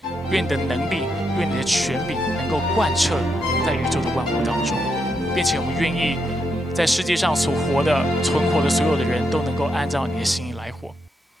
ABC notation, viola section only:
X:1
M:4/4
L:1/16
Q:1/4=129
K:F
V:1 name="Viola section"
[CF] [A,C] [CF] [A,C] [CF] [A,C] [CF] [A,C] [E,E] [G,G] [E,E] [G,G] [E,E] [G,G] [E,E] [G,G] | [F,C] A, [F,C] A, [F,C] A, [F,C] A, [F,D] [G,F] [F,D] [G,F] [F,D] [G,F] [F,D] [G,F] | [E,E] [G,C] [E,E] [G,C] [E,E] [G,C] [E,E] [G,C] [DF] [B,D] [DF] [B,D] [E,C] [G,B,] [E,C] [G,B,] | [F,C] A, [F,C] A, [F,C] A, [F,C] A, [F,C] A, [F,C] A, [F,C] A, [F,C] A, |
[A,C]16- | [A,C]16 |]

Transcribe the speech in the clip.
愿你的能力、愿你的权柄能够贯彻在宇宙的万物当中，并且我们愿意在世界上所活的、存活的所有的人都能够按照你的心意来活。